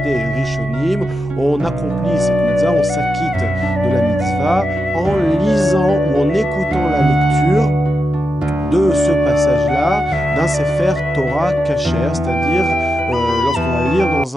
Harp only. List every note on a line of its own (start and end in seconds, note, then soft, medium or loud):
0.00 1.61 C#2 soft
0.00 1.62 C#3 soft
0.00 0.13 C#4 soft
0.00 0.42 F#4 soft
0.00 0.72 A#4 soft
0.14 1.29 C#4 soft
0.43 1.00 F#4 soft
0.73 1.62 A#4 soft
1.02 2.18 F#4 soft
1.30 1.61 C#4 soft
1.60 5.08 B1 soft
1.90 3.61 D4 soft
2.19 3.03 F#4 soft
2.48 4.18 B4 soft
2.76 4.47 D5 soft
3.05 3.89 F#4 soft
3.34 5.07 F#2 soft
3.62 5.31 D4 soft
3.90 4.76 F#4 soft
4.19 5.87 B4 soft
4.48 8.38 D5 soft
4.77 5.58 F#4 soft
5.05 6.69 D2 soft
5.32 6.41 D4 soft
5.60 6.14 F#4 soft
5.88 7.56 B4 soft
6.15 7.29 F#4 soft
6.42 8.12 D4 soft
6.71 8.40 D2 soft
7.00 8.46 D3 soft
7.30 7.84 F#4 soft
7.57 8.46 B4 soft
7.85 8.97 F#4 soft
8.13 8.70 D4 soft
8.41 10.10 D2 soft
8.71 10.38 D4 soft
8.98 9.82 F#4 soft
9.28 10.16 A4 soft
9.55 11.88 D5 soft
9.83 10.67 F#4 soft
10.11 11.88 D2 soft
10.39 11.55 D4 soft
10.68 11.26 F#4 soft
10.98 12.97 B4 soft
11.27 11.88 F#4 soft
11.57 11.88 D4 soft
11.85 13.55 E2 soft
12.13 13.60 B3 soft
12.41 13.27 G4 soft
12.69 14.24 E5 soft
12.98 13.60 B4 soft
13.28 14.14 G4 soft
13.56 14.24 E2 soft
13.85 14.24 C#4 soft
14.15 14.24 G4 soft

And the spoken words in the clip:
des Rishonim, on accomplit cette mitzvah, on s'acquitte de la mitzvah en lisant ou en écoutant la lecture de ce passage-là d'un Sefer Torah Kacher, c'est-à-dire euh, lorsqu'on va lire dans